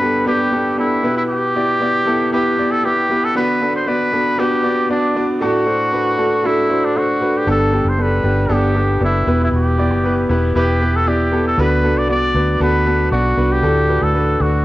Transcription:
Already playing: grand piano G2 D3 A4 B4, trumpet B4
0.00 grand piano B3 D4 G4 A4
0.26 grand piano B3 D4 G4 B4, trumpet G4
0.52 grand piano B3 D4 G4 A4
0.77 grand piano B3 D4 G4 A4, trumpet E4
1.03 grand piano B2 B3 E4 G4 B4
1.17 trumpet E4
1.29 trumpet G4
1.55 grand piano B3 E4 G4 D5
1.80 grand piano B3 E4 G4 D5
2.06 grand piano B3 E4 G4 A4
2.33 grand piano B3 E4 G4 B4, trumpet G4
2.58 grand piano B3 E4 G4 D5
2.71 trumpet A4
2.84 grand piano B3 E4 G4 B4, trumpet G4
3.09 grand piano B3 E4 G4 B4
3.24 trumpet A4
3.35 grand piano D3 B3 D4 F#4 B4, trumpet B4
3.61 grand piano B3 D4 F#4 A4
3.75 trumpet C5
3.86 grand piano B3 D4 F#4 D5, trumpet B4
4.12 grand piano B3 D4 F#4 A4
4.38 grand piano B3 D4 F#4 B4, trumpet G4
4.63 grand piano B3 D4 F#4 D5
4.89 grand piano B3 D4 F#4 D5, trumpet D4
5.15 grand piano B3 D4 F#4 D5
5.41 grand piano A2 A3 D4 F#4 A4, trumpet F#4
5.66 grand piano A3 D4 F#4 C5
5.92 grand piano A3 D4 F#4 B4
6.18 grand piano A3 D4 F#4 A4
6.44 grand piano A3 D4 F#4 A4, trumpet E4
6.70 grand piano A3 D4 F#4 C5
6.85 trumpet D4
6.95 grand piano A3 D4 F#4 C5, trumpet F#4
7.21 grand piano A3 D4 F#4 B4
7.38 trumpet G4
7.47 fingered electric bass G1, grand piano D3 G3 B3 D4 G4 A4, trumpet A4
7.72 grand piano B3 D4 G4 A4
7.85 fingered electric bass F#1
7.89 trumpet C5
7.98 grand piano B3 D4 G4 A4, trumpet B4
8.23 fingered electric bass G1, grand piano B3 D4 G4 B4
8.49 fingered electric bass G1, grand piano B3 D4 G4 A4, trumpet G4
8.75 grand piano B3 D4 G4 A4
9.00 fingered electric bass F#1, grand piano B3 D4 G4 A4, trumpet E4
9.27 fingered electric bass E1, grand piano B2 B3 E4 G4 B4
9.43 trumpet E4
9.52 fingered electric bass E1
9.56 trumpet G4
9.78 grand piano B3 E4 G4 D5
9.90 fingered electric bass F#1
10.04 grand piano B3 E4 G4 B4
10.29 fingered electric bass E1, grand piano B3 E4 G4 B4
10.55 fingered electric bass E1, grand piano B3 E4 G4 B4, trumpet G4
10.80 grand piano B3 E4 G4 B4
10.96 trumpet A4
11.06 grand piano B3 E4 G4 D5, trumpet G4
11.31 grand piano B3 E4 G4 A4
11.47 trumpet A4
11.57 fingered electric bass D2, grand piano D3 B3 D4 F#4 B4, trumpet B4
11.84 grand piano B3 D4 F#4 A4
11.97 fingered electric bass C2, trumpet D5
12.08 grand piano B3 D4 F#4 D5, trumpet D5
12.35 fingered electric bass D2, grand piano B3 D4 F#4 B4
12.60 fingered electric bass D2, grand piano B3 D4 F#4 A4, trumpet B4
12.86 grand piano B3 D4 F#4 A4
13.12 fingered electric bass B1, grand piano B3 D4 F#4 D5, trumpet F#4
13.37 fingered electric bass C2, grand piano B3 D4 F#4 B4
13.52 trumpet G4
13.63 fingered electric bass D2, grand piano A2 A3 D4 F#4 A4
13.88 grand piano A3 D4 F#4 B4
14.02 fingered electric bass D2, trumpet A4
14.14 grand piano A3 D4 F#4 B4
14.40 fingered electric bass D2, grand piano A3 D4 F#4 A4, trumpet F#4

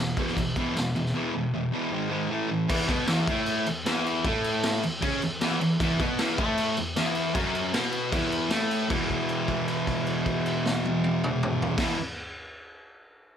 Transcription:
Already playing: distorted electric guitar E2
0.00 distorted electric guitar B2
0.17 distorted electric guitar E2 B2 E3, kick, crash
0.28 snare
0.37 distorted electric guitar E2 B2, kick, crash
0.56 distorted electric guitar E2 B2 E3, kick, crash
0.77 distorted electric guitar E2 B2, snare, crash
0.95 distorted electric guitar E2 B2, crash
1.06 snare
1.14 distorted electric guitar E2 B2 E3
1.34 distorted electric guitar E2 B2
1.54 distorted electric guitar E2 B2
1.72 distorted electric guitar E2 B2 E3
1.91 distorted electric guitar G#2 D#3 G#3
2.09 distorted electric guitar G#2 D#3 G#3
2.29 distorted electric guitar A2 E3 A3
2.50 distorted electric guitar A2 E3
2.68 distorted electric guitar E2 E3, kick, crash
2.88 distorted electric guitar B2 B3, kick, crash
3.06 distorted electric guitar E2 E3, snare, crash
3.27 distorted electric guitar A2 A3, kick, crash
3.46 crash
3.66 distorted electric guitar E2, crash
3.85 distorted electric guitar E2 E3, snare, crash
4.06 crash
4.24 distorted electric guitar A2 A3, kick, crash
4.44 crash
4.63 snare, crash
4.83 distorted electric guitar E2, crash
5.01 distorted electric guitar C#3 C#4, kick, crash
5.22 distorted electric guitar E2, crash
5.41 distorted electric guitar E2 E3, snare, crash
5.61 distorted electric guitar E2, crash
5.80 distorted electric guitar E2 E3, kick, crash
5.99 distorted electric guitar B2 B3, kick, crash
6.17 distorted electric guitar E2 E3, snare, crash
6.37 distorted electric guitar A2 A3, kick, crash
6.58 crash
6.77 distorted electric guitar E2, crash
6.96 distorted electric guitar E2 E3, snare, crash
7.15 crash
7.34 distorted electric guitar F#2 F#3, kick, crash
7.55 crash
7.73 distorted electric guitar B2 B3, snare, crash
7.92 crash
8.11 distorted electric guitar E2 E3, kick, crash
8.32 crash
8.49 distorted electric guitar A2 A3, snare, crash
8.71 crash
8.88 distorted electric guitar E2 B2, kick, crash
8.92 distorted electric guitar E3
9.10 kick, crash
9.29 crash
9.48 kick, crash
9.68 crash
9.87 kick, crash
10.06 crash
10.26 kick, crash
10.46 crash
10.66 snare
10.85 high tom
11.04 high tom
11.24 mid tom
11.43 mid tom
11.62 floor tom
11.77 distorted electric guitar E2 B2, kick, snare, crash
11.82 distorted electric guitar E3

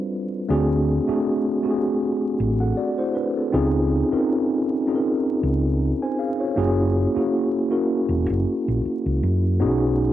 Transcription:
Already playing: tine electric piano G3 C4 D4 F4 B4 C5
0.48 fingered electric bass D2, tine electric piano A3 C4 D4 F#4 G#4
1.07 tine electric piano A3 C4 D4 F#4 G#4, muted fingered electric bass stroke
1.62 tine electric piano A3 C4 D4 F#4 G4
1.71 tine electric piano G#4
2.40 fingered electric bass A1
2.60 tine electric piano A4 F#5
2.77 tine electric piano F#4 D5
2.98 tine electric piano E4 C5
3.15 tine electric piano D4 B4
3.36 tine electric piano C4 A4
3.52 fingered electric bass C#2, tine electric piano C4 C#4 D#4 F4 G#4
4.11 tine electric piano C4 C#4 D#4 F4 A#4, muted fingered electric bass stroke
4.87 tine electric piano C4 C#4 D#4 F4 G#4
4.95 tine electric piano A#4
5.43 fingered electric bass C#2
6.02 tine electric piano C5 G#5
6.19 tine electric piano G#4 F5
6.40 tine electric piano F4 C#5
6.56 fingered electric bass F#1, tine electric piano A#3 C#4 E4 F#4 G#4
7.15 tine electric piano A#3 C#4 E4 F#4 G#4, muted fingered electric bass stroke
7.70 tine electric piano A#3 C#4 E4 F#4 A#4
8.09 fingered electric bass E1
8.30 fingered electric bass F#1
8.68 fingered electric bass A#1
8.85 muted fingered electric bass stroke
9.06 fingered electric bass C#2
9.23 fingered electric bass F#2
9.60 fingered electric bass B1, tine electric piano B3 C#4 D#4 F#4 G#4

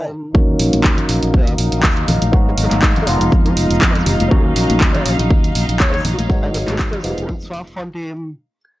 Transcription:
0.34 fingered electric bass D#2, tine electric piano F#3 A#3 C#4 D#4 F#4, violin section D#4 F5, kick
0.59 fingered electric bass A#1, open hi-hat
0.73 fingered electric bass A#1, closed hi-hat, tambourine, high conga
0.84 fingered electric bass D#2, kick, clap, tambourine
0.98 closed hi-hat, tambourine, low conga
1.09 fingered electric bass A#1, open hi-hat
1.23 fingered electric bass A#1, closed hi-hat
1.34 fingered electric bass D#2, kick
1.47 closed hi-hat
1.58 fingered electric bass A#1, open hi-hat
1.72 fingered electric bass A#1, closed hi-hat
1.83 fingered electric bass D#2, kick, clap
1.97 closed hi-hat
2.08 fingered electric bass A#1, open hi-hat, tambourine, low conga
2.22 fingered electric bass A#1, closed hi-hat, tambourine, high conga
2.32 fingered electric bass G#2, tine electric piano F#3 G#3 B3 D#4 F#4, kick
2.48 tambourine
2.58 fingered electric bass G#1, open hi-hat
2.71 fingered electric bass G#1, clap, closed hi-hat, tambourine, high conga
2.82 fingered electric bass G#2, kick, clap
2.96 closed hi-hat, tambourine, low conga
3.06 fingered electric bass F1, tine electric piano F3 G#3 B3 D#4 F4, open hi-hat
3.21 fingered electric bass F1, closed hi-hat
3.32 fingered electric bass F2, kick
3.46 closed hi-hat
3.57 fingered electric bass F1, open hi-hat, tambourine
3.70 fingered electric bass F1, closed hi-hat
3.82 fingered electric bass F2, kick, clap, open hi-hat
3.95 closed hi-hat, tambourine
4.06 fingered electric bass F1, open hi-hat, tambourine, low conga
4.20 fingered electric bass F1, closed hi-hat, tambourine, high conga
4.30 fingered electric bass D#2, tine electric piano F#3 A#3 C#4 D#4 F#4, kick, tambourine
4.45 tambourine
4.56 fingered electric bass A#1, open hi-hat, tambourine
4.70 fingered electric bass A#1, closed hi-hat, tambourine, high conga
4.81 kick, clap, tambourine
4.95 closed hi-hat, tambourine, low conga
5.06 fingered electric bass A#1, open hi-hat, tambourine
5.19 fingered electric bass A#1, closed hi-hat, tambourine
5.30 fingered electric bass D#2, kick, tambourine
5.44 closed hi-hat, tambourine
5.55 fingered electric bass A#1, open hi-hat, tambourine
5.69 fingered electric bass A#1, closed hi-hat, tambourine
5.80 fingered electric bass D#2, trumpet section C#5, kick, clap, tambourine
5.94 closed hi-hat, tambourine
6.05 fingered electric bass A#1, open hi-hat, tambourine, low conga
6.19 fingered electric bass A#1, closed hi-hat, tambourine, high conga
6.29 fingered electric bass G#2, tine electric piano F#3 G#3 B3 D#4 F#4, kick, tambourine
6.43 tambourine
6.54 fingered electric bass G#1, open hi-hat, tambourine
6.68 fingered electric bass G#1, clap, closed hi-hat, tambourine, high conga
6.79 fingered electric bass G#2, kick, clap, tambourine
6.93 closed hi-hat, tambourine, low conga
7.03 fingered electric bass F1, tine electric piano F3 G#3 B3 D#4 F4, open hi-hat, tambourine
7.17 fingered electric bass F1, closed hi-hat, tambourine
7.29 fingered electric bass F2, kick, tambourine
7.42 closed hi-hat, tambourine, high conga
7.53 fingered electric bass F1, open hi-hat, tambourine
7.67 fingered electric bass F1, closed hi-hat, tambourine
7.78 tine electric piano F3 G#3 B3 C#4 F4, kick, clap, open hi-hat, tambourine
7.92 closed hi-hat, tambourine
8.03 fingered electric bass C#3, open hi-hat, tambourine, low conga
8.17 fingered electric bass C#3, closed hi-hat, tambourine, high conga

